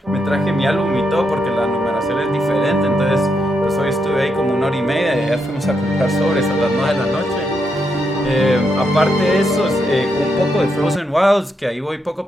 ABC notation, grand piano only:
X:1
M:12/8
L:1/16
Q:3/8=45
K:Gm
V:1 name="Grand piano"
G,, D, D G B G B G B D D, D G,, D, D G B G B G B D D, D | G,, D, D G B d B G D D, D D, G,, D D, G B d B G D D, D D, |]